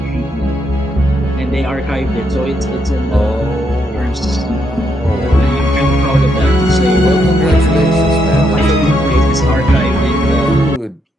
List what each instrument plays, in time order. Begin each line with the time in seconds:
Already playing: cello section C#2, detuned saw bass C#2, ambient pad E3 G#3 C#4 C#5, trombone section E3 G#3, viola section E4 G#4, violin section C#5 G#5
0.14 analog synth bass C#2, synth pluck E3, viola section E4 G#4, violin section C#5 G#5
0.41 analog synth bass C#2, cello section C#2, synth pluck E3, viola section E4 G#4, violin section C#5 G#5
0.69 analog synth bass C#2, viola section E4 G#4, violin section C#5 G#5
0.96 double bass section C#2, detuned saw bass C#2, analog synth bass C#2, cello section C#2, synth pluck F#3, trombone section F#3 A3, ambient pad F#3 A3 C#4 C#5, viola section C#4 A4, violin section C#5 F#5, taiko
1.23 analog synth bass C#3, viola section C#4 A4, synth pluck C#4, violin section C#5 F#5
1.50 analog synth bass C#2, cello section C#2, synth pluck A3, viola section C#4 A4, violin section C#5 F#5
1.78 analog synth bass C#2, viola section C#4 A4, synth pluck F#4, violin section C#5 F#5
2.05 analog synth bass C#2, cello section C#2, synth pluck F#3, viola section C#4 A4, violin section C#5 F#5
2.32 analog synth bass C#2, synth pluck A3, viola section C#4 A4, violin section C#5 F#5
2.59 cello section C#2, analog synth bass C#2, synth pluck A3, viola section C#4 A4, violin section C#5 F#5
2.87 analog synth bass C#2, viola section C#4 A4, violin section C#5 F#5
3.14 double bass section C#2, analog synth bass C#2, cello section C#2, synth pluck F#3, viola section C#4 A4, violin section C#5 F#5, taiko
3.41 analog synth bass C#3, viola section C#4 A4, synth pluck C#4, violin section C#5 F#5
3.68 analog synth bass C#2, cello section C#2, synth pluck A3, viola section C#4 A4, violin section C#5 F#5
3.95 analog synth bass C#2, viola section C#4 A4, synth pluck F#4, violin section C#5 F#5
4.22 analog synth bass C#2, cello section C#2, synth pluck F#3, viola section C#4 A4, violin section C#5 F#5
4.50 analog synth bass C#2, synth pluck A3, viola section C#4 A4, violin section C#5 F#5, taiko high
4.77 analog synth bass C#2, cello section C#2, synth pluck A3, viola section C#4 A4, violin section C#5 F#5, taiko high
5.04 analog synth bass C#2, cello section B2, french horn section B3, viola section C#4 A4, violin section B4 C#5 F#5 B5, taiko low
5.31 analog synth bass C#2, detuned saw bass C#2, double bass section C#2, cello section C#3, synth pluck C#3, trombone section E3 G#3, ambient pad E3 G#3 C#4 C#5, french horn section C#4, viola section E4 G#4, violin section C#5 C#6, taiko
5.59 analog synth bass C#2, double bass section C#2, synth pluck E3, viola section C#4, taiko rim
5.86 analog synth bass C#2, double bass section C#2, synth pluck E3, viola section G#3
6.14 double bass section C#2, analog synth bass C#3, synth pluck G#3, viola section C#4, taiko mid
6.41 analog synth bass C#2, double bass section C#2, synth pluck C#3, cello section F#3, viola section E4, french horn section F#4, violin section F#5 F#6
6.68 analog synth bass C#2, double bass section C#2, viola section C#4, synth pluck C#4, taiko mid
6.96 double bass section C#2, analog synth bass C#2, viola section G#3, synth pluck C#4
7.24 analog synth bass C#2, taiko mid
7.50 double bass section C#2, analog synth bass C#2, synth pluck C#3, cello section E3, french horn section E4, viola section E4, violin section E5 E6, taiko
7.78 analog synth bass C#2, double bass section C#2, synth pluck E3, viola section C#4
8.05 analog synth bass C#2, double bass section C#2, synth pluck E3, viola section G#3
8.33 double bass section C#2, analog synth bass C#3, synth pluck G#3, viola section C#4, taiko mid
8.59 double bass section C#2, analog synth bass C#2, synth pluck C#3, cello section D#3, french horn section D#4, viola section E4, violin section D#5 D#6
8.86 double bass section C#2, analog synth bass C#2, cello section C#3, french horn section C#4, synth pluck C#4, viola section C#4, violin section C#5 C#6, taiko mid
9.14 double bass section C#2, analog synth bass C#2, viola section G#3, synth pluck C#4
9.41 analog synth bass C#2, cello section B2, french horn section B3, violin section B4 B5, taiko mid
9.67 detuned saw bass C#2, double bass section C#2, analog synth bass C#2, cello section C#3, ambient pad F#3 A3 C#4 C#5, synth pluck F#3, trombone section F#3 A3, french horn section C#4, viola section C#4 A4, violin section C#5 C#6, taiko
9.96 analog synth bass C#2, double bass section C#2, viola section A3, synth pluck A3, taiko rim
10.23 analog synth bass C#2, double bass section C#2, viola section F#3, synth pluck A3
10.50 double bass section C#2, analog synth bass C#3, viola section A3, synth pluck C#4, taiko mid